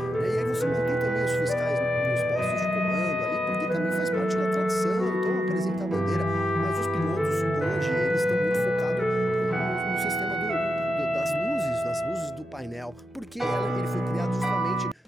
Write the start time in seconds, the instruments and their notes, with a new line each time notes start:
Already playing: harp E2 B2 G3 B3, clarinet G4
0.13 harp A2, clarinet A4
0.38 harp B2
0.61 harp E2, clarinet B4
0.85 harp G3
1.07 harp B2
1.29 harp G3
1.49 harp B3, clarinet D5
1.73 harp B2
1.94 harp A2
2.17 harp B2
2.36 harp F#2, clarinet D#5
2.60 harp F#3
2.81 harp A3
3.04 harp F#3
3.25 harp B3
3.47 harp F#3
3.69 harp E3, clarinet B4
3.91 harp F#3
4.13 harp F#2, clarinet A4
4.35 harp A3
4.58 harp F#3
4.80 harp A3
5.00 harp B3, clarinet F#4
5.25 harp F#3
5.47 harp E3
5.69 harp F#3
5.90 harp G2, clarinet G4
6.12 harp E3
6.34 harp G3
6.55 harp E3
6.76 harp B3
6.97 harp E3
7.17 harp D3, clarinet A4
7.40 harp E3
7.61 harp A1, clarinet B4
7.85 harp A2
8.06 harp F#3
8.29 harp A2
8.51 harp B1
8.75 harp F#2
9.00 harp F#3, clarinet A4
9.27 harp F#2
9.48 harp E2 G3 B3 E4
9.52 clarinet F#5
10.50 clarinet E5
13.40 harp B1 B4 D5 F#5
13.66 harp B3
13.93 harp F#3
14.19 harp B3
14.42 harp D4 D5 F#5 B5
14.68 harp F#4